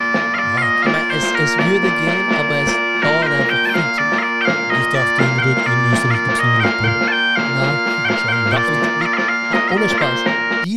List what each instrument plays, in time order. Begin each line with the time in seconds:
Already playing: bagpipes A#2 A#3 F4 D5
0.14 concert bass drum, snare
0.34 bagpipes F5
0.38 bagpipes D5
0.57 bagpipes F5
0.62 bagpipes D#5
0.75 snare
0.82 bagpipes D5 F5
0.87 snare
1.10 bagpipes C5
1.23 snare
1.35 bagpipes A#4
1.59 bagpipes D5, concert bass drum, snare
1.83 snare
2.07 snare
2.31 snare
2.55 snare
2.67 snare
3.02 bagpipes A#4, concert bass drum, snare
3.22 bagpipes A#4 C5
3.39 snare
3.49 bagpipes G5
3.64 bagpipes A5, snare
3.69 bagpipes G5
3.74 bagpipes F5, snare
3.98 bagpipes D5
4.12 snare
4.18 bagpipes F5
4.22 bagpipes D5
4.41 bagpipes G5
4.45 bagpipes F5, concert bass drum, snare
4.70 bagpipes D#5, snare
4.95 bagpipes D5
5.19 bagpipes F5, concert bass drum, snare
5.39 bagpipes F5 G5
5.45 snare
5.57 snare
5.66 bagpipes D5
5.93 concert bass drum, snare
6.11 bagpipes D5 F5
6.29 snare
6.39 bagpipes D#5
6.53 snare
6.60 bagpipes F5 G5
6.65 snare
6.84 bagpipes F5 G5
7.01 snare
7.08 bagpipes A5
7.12 bagpipes G5
7.36 bagpipes F5, concert bass drum, snare
7.62 snare
7.86 snare
8.05 bagpipes F5 G5
8.10 snare
8.29 bagpipes F5 G5
8.34 snare
8.46 snare
8.52 bagpipes G5
8.56 bagpipes D5
8.82 concert bass drum, snare
9.01 bagpipes F5
9.05 bagpipes D5
9.13 bagpipes D5 F5
9.18 snare
9.28 bagpipes F5
9.42 snare
9.53 bagpipes D#5, snare
9.68 bagpipes D#5 F5
9.77 bagpipes D5
9.90 snare
9.98 bagpipes C5 F5
10.14 snare
10.26 bagpipes A#4, concert bass drum, snare
10.51 snare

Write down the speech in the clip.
nicht. Ja. Ich meine, es, es würde gehen, aber es dauert einfach viel zu lang. Und ich dachte, in, Red, in Österreich gibt es nur Red Bull. Na, Anscheinend nicht. und wie, na, ohne Spaß, die